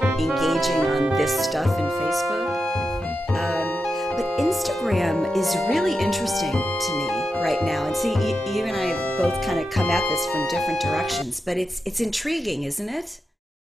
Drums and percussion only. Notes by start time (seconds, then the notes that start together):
0.03 frame drum
0.85 frame drum
1.11 frame drum
1.38 frame drum
1.65 frame drum
2.48 frame drum
2.75 frame drum
3.02 frame drum
3.29 frame drum
4.11 frame drum
4.38 frame drum
4.65 frame drum
4.92 frame drum
5.73 frame drum
6.01 frame drum
6.27 frame drum
6.53 frame drum
7.34 frame drum
7.61 frame drum
7.89 frame drum
8.15 frame drum
8.96 frame drum
9.23 frame drum
9.49 frame drum
9.76 frame drum
10.57 frame drum
10.84 frame drum
11.11 frame drum